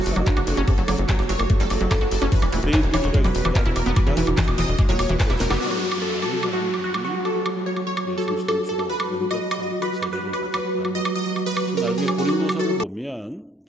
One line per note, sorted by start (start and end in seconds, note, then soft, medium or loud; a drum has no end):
0.00 5.60 F#3 medium
0.00 0.16 F#4 loud
0.00 5.60 F#4 medium
0.06 0.13 F#1 loud
0.06 open hi-hat loud
0.16 0.23 F#1 medium
0.16 0.21 F#3 medium
0.16 closed hi-hat soft
0.16 high woodblock soft
0.26 0.40 F#4 medium
0.26 kick loud
0.26 clap loud
0.26 closed hi-hat medium
0.37 0.44 F#1 medium
0.37 0.41 F#4 medium
0.37 closed hi-hat soft
0.37 high woodblock medium
0.47 0.54 F#1 loud
0.47 0.61 F#4 medium
0.47 open hi-hat loud
0.57 0.64 F#1 medium
0.57 0.60 C#4 loud
0.57 closed hi-hat soft
0.68 0.74 F#3 medium
0.68 0.95 A4 loud
0.68 kick loud
0.68 closed hi-hat medium
0.68 high woodblock soft
0.78 0.85 F#1 medium
0.78 0.82 F#3 medium
0.78 closed hi-hat soft
0.88 0.95 F#1 loud
0.88 0.92 F#3 medium
0.88 open hi-hat loud
0.88 high woodblock medium
0.98 1.05 F#1 medium
0.98 closed hi-hat soft
1.09 1.13 F#3 loud
1.09 1.22 C#5 medium
1.09 kick loud
1.09 clap loud
1.09 closed hi-hat medium
1.19 1.26 F#1 medium
1.19 closed hi-hat soft
1.19 high woodblock soft
1.29 1.36 F#1 loud
1.29 1.33 F#3 medium
1.29 1.50 C#5 loud
1.29 open hi-hat loud
1.39 1.46 F#1 medium
1.39 closed hi-hat soft
1.39 high woodblock medium
1.50 1.56 A3 medium
1.50 kick loud
1.50 closed hi-hat medium
1.60 1.67 F#1 medium
1.60 1.63 G3 medium
1.60 1.80 A4 medium
1.60 clap soft
1.60 closed hi-hat soft
1.70 1.77 F#1 loud
1.70 open hi-hat loud
1.70 high woodblock soft
1.81 1.87 F#1 medium
1.81 1.85 F#3 medium
1.81 closed hi-hat soft
1.91 2.04 A4 medium
1.91 kick loud
1.91 clap loud
1.91 closed hi-hat medium
1.91 high woodblock medium
2.01 2.08 F#1 medium
2.01 2.05 F#4 medium
2.01 closed hi-hat soft
2.11 2.18 F#1 loud
2.11 2.25 A4 medium
2.11 open hi-hat loud
2.22 2.29 F#1 medium
2.22 2.24 C#4 loud
2.22 closed hi-hat soft
2.22 high woodblock soft
2.32 2.38 E3 medium
2.32 2.59 B4 loud
2.32 kick loud
2.32 closed hi-hat medium
2.42 2.49 E1 medium
2.42 2.47 E3 medium
2.42 closed hi-hat soft
2.42 high woodblock medium
2.52 2.59 E1 loud
2.52 2.57 E3 medium
2.52 open hi-hat loud
2.63 2.70 E1 medium
2.63 closed hi-hat soft
2.73 2.77 E3 loud
2.73 2.87 C#5 medium
2.73 kick loud
2.73 clap loud
2.73 closed hi-hat medium
2.73 high woodblock soft
2.83 2.90 E1 medium
2.83 closed hi-hat soft
2.94 3.00 E1 loud
2.94 2.98 E3 medium
2.94 3.14 C#5 loud
2.94 open hi-hat loud
2.94 high woodblock medium
3.04 3.11 E1 loud
3.04 closed hi-hat soft
3.14 3.21 G#3 medium
3.14 kick loud
3.14 closed hi-hat medium
3.24 3.31 E1 medium
3.24 3.27 F#3 medium
3.24 3.45 B4 loud
3.24 clap soft
3.24 closed hi-hat soft
3.24 high woodblock soft
3.35 3.42 E1 loud
3.35 open hi-hat loud
3.45 3.52 E1 medium
3.45 3.49 E3 medium
3.45 closed hi-hat soft
3.45 high woodblock medium
3.55 3.69 A#4 medium
3.55 kick loud
3.55 clap loud
3.55 closed hi-hat medium
3.66 3.72 E1 medium
3.66 3.70 E4 medium
3.66 closed hi-hat soft
3.76 3.83 E1 loud
3.76 3.89 A#4 medium
3.76 open hi-hat loud
3.76 high woodblock soft
3.86 3.93 E1 medium
3.86 3.89 B3 loud
3.86 closed hi-hat soft
3.96 4.03 E3 medium
3.96 4.23 B4 loud
3.96 kick loud
3.96 closed hi-hat medium
3.96 high woodblock medium
4.07 4.13 E1 medium
4.07 4.11 E3 medium
4.07 closed hi-hat soft
4.17 4.24 E1 loud
4.17 4.21 E3 medium
4.17 open hi-hat loud
4.27 4.34 E1 medium
4.27 closed hi-hat soft
4.27 high woodblock soft
4.37 4.42 E3 loud
4.37 4.51 D#5 medium
4.37 kick loud
4.37 clap loud
4.37 closed hi-hat medium
4.48 4.55 E1 medium
4.48 closed hi-hat soft
4.48 high woodblock medium
4.58 4.65 E1 loud
4.58 4.62 E3 medium
4.58 4.78 D#5 loud
4.58 open hi-hat loud
4.68 4.75 E1 medium
4.68 closed hi-hat soft
4.79 4.85 G#3 medium
4.79 kick loud
4.79 closed hi-hat medium
4.79 high woodblock soft
4.89 4.96 E1 medium
4.89 4.91 F#3 medium
4.89 5.09 C#5 medium
4.89 clap soft
4.89 closed hi-hat soft
4.99 5.06 E1 loud
4.99 open hi-hat loud
4.99 high woodblock medium
5.09 5.16 E1 medium
5.09 5.14 E3 medium
5.09 closed hi-hat soft
5.20 5.33 B4 medium
5.20 kick loud
5.20 clap loud
5.20 closed hi-hat medium
5.30 5.37 E1 medium
5.30 5.34 E4 medium
5.30 snare medium
5.30 closed hi-hat soft
5.30 high woodblock soft
5.40 5.47 E1 loud
5.40 5.54 A#4 medium
5.40 snare medium
5.40 open hi-hat loud
5.50 5.57 F#1 loud
5.50 5.53 B3 loud
5.50 snare medium
5.50 closed hi-hat soft
5.50 high woodblock medium
5.61 12.84 F#3 medium
5.61 5.88 F#4 loud
5.61 12.84 F#4 medium
5.61 downlifter medium
5.71 high woodblock soft
5.92 high woodblock medium
6.02 6.15 A4 medium
6.22 6.43 A4 loud
6.22 high woodblock soft
6.43 high woodblock medium
6.53 6.74 F#4 loud
6.74 high woodblock soft
6.84 6.98 F#4 medium
6.94 high woodblock medium
7.05 7.18 F#4 medium
7.25 7.52 A4 loud
7.25 high woodblock soft
7.46 high woodblock medium
7.66 7.80 C#5 medium
7.76 high woodblock soft
7.87 8.07 C#5 medium
7.97 high woodblock medium
8.18 8.38 A4 medium
8.28 high woodblock soft
8.48 8.62 A4 medium
8.48 high woodblock medium
8.69 8.83 A4 medium
8.79 high woodblock soft
8.90 9.17 B4 loud
9.00 high woodblock medium
9.31 9.44 D#5 medium
9.31 high woodblock soft
9.51 9.71 D#5 loud
9.51 high woodblock medium
9.82 10.02 B4 loud
9.82 high woodblock soft
10.03 high woodblock medium
10.13 10.26 B4 medium
10.33 10.47 B4 medium
10.33 high woodblock soft
10.54 10.81 B4 loud
10.54 high woodblock medium
10.85 high woodblock soft
10.95 11.09 D#5 medium
11.05 high woodblock medium
11.16 11.36 D#5 loud
11.36 high woodblock soft
11.46 11.67 B4 loud
11.57 high woodblock medium
11.77 11.91 A#4 medium
11.87 high woodblock soft
11.98 12.11 G#4 medium
12.08 high woodblock medium
12.18 12.45 F#4 loud
12.29 high woodblock soft
12.49 high woodblock medium
12.59 12.73 A4 medium
12.80 12.84 A4 loud
12.80 high woodblock soft